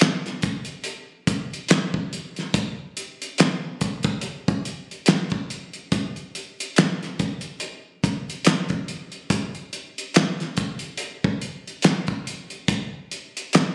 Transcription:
0.00 snare, clap, closed hi-hat
0.26 snare, closed hi-hat
0.42 kick, closed hi-hat
0.65 closed hi-hat
0.84 closed hi-hat
1.27 kick, closed hi-hat
1.53 closed hi-hat
1.69 snare, clap, closed hi-hat
1.94 kick
2.13 closed hi-hat
2.36 snare, closed hi-hat
2.54 kick, closed hi-hat
2.97 closed hi-hat
3.22 closed hi-hat
3.38 snare, clap, closed hi-hat
3.81 kick, closed hi-hat
4.03 kick, closed hi-hat
4.21 closed hi-hat
4.48 kick, closed hi-hat
4.65 closed hi-hat
4.91 closed hi-hat
5.06 snare, clap, closed hi-hat
5.30 kick, closed hi-hat
5.50 closed hi-hat
5.73 closed hi-hat
5.92 kick, closed hi-hat
6.16 closed hi-hat
6.35 closed hi-hat
6.60 closed hi-hat
6.76 snare, clap, closed hi-hat
7.03 snare, closed hi-hat
7.19 kick, closed hi-hat
7.41 closed hi-hat
7.60 closed hi-hat
8.04 kick, closed hi-hat
8.30 closed hi-hat
8.45 snare, clap, closed hi-hat
8.69 kick, closed hi-hat
8.88 closed hi-hat
9.12 closed hi-hat
9.30 kick, closed hi-hat
9.55 closed hi-hat
9.73 closed hi-hat
9.98 closed hi-hat
10.14 snare, clap, closed hi-hat
10.40 snare, closed hi-hat
10.57 kick, closed hi-hat
10.79 closed hi-hat
10.97 closed hi-hat
11.24 kick
11.42 closed hi-hat
11.68 closed hi-hat
11.82 snare, clap, closed hi-hat
12.07 kick, closed hi-hat
12.27 closed hi-hat
12.50 closed hi-hat
12.68 kick, closed hi-hat
13.11 closed hi-hat
13.37 closed hi-hat
13.53 snare, clap, closed hi-hat

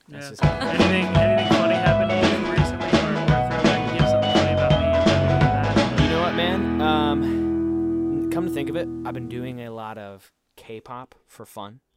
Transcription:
0.42 E2 B4 E5 G#5, kick, snare
0.64 B4 E5 G#5, snare
0.73 snare
0.78 F#2 E3 G#3 B3 E4 B4 E5 B5, snare, hi-hat pedal
1.01 B3 E4 B4 E5 G#5, snare
1.14 G#2 B2 B4 E5 G#5, kick, snare
1.37 B4 E5 F#5 G#5, snare
1.44 snare
1.50 A2 E3 G#3 B3 E4 B4 E5 B5, snare, hi-hat pedal
1.72 B3 E4 B4 E5 F#5, snare
1.86 E2 G#2 B4 E5 B5, kick, snare
2.04 E5
2.09 B4 C#5 E5 F#5, snare
2.16 snare
2.21 F#2 E3 G#3 B3 E4 B4 E5 G#5, snare, hi-hat pedal
2.43 B3 E4 B4 E5 G#5, muted upright bass stroke, snare
2.56 E2 B2 B4 E5 G#5, kick, snare
2.79 B4 E5 G#5, muted upright bass stroke, snare
2.87 snare
2.92 D#2 E3 G#3 B3 E4 B4 E5 G#5, snare, hi-hat pedal
3.15 B3 E4 B4 E5 G#5, snare
3.28 B1 B2 B4 D#5 F#5, kick, snare
3.50 B4 D#5 G#5, snare
3.57 snare
3.64 A1 D#3 A3 B3 F#4 B4 D#5 F#5, snare, hi-hat pedal
3.85 B3 F#4 B4 D#5 F#5, snare
3.99 G#1 G#2 B4 D#5 F#5, kick, snare
4.21 B4 D#5 F#5, snare
4.28 F#5, snare
4.35 F#1 F#2 B4 D#5 F#5, snare, hi-hat pedal
4.56 B4 D#5 F#5, snare
4.70 E1 E2 B4 E5 G#5, kick, snare
4.92 B4 E5 B5, snare
4.99 snare
5.05 F#1 E3 G#3 B3 E4 B4 G#5, snare, hi-hat pedal
5.27 B3 E4 B4 E5 F#5, snare
5.41 G#1 B2 B4 E5 F#5, kick, snare
5.63 B4 E5 G#5, snare
5.69 snare
5.76 B1 E3 G#3 B3 E4 B4 E5 G#5, snare, hi-hat pedal
5.95 E2 B2 E3 G#3 B3 E4 B4 E5 G#5, kick, crash

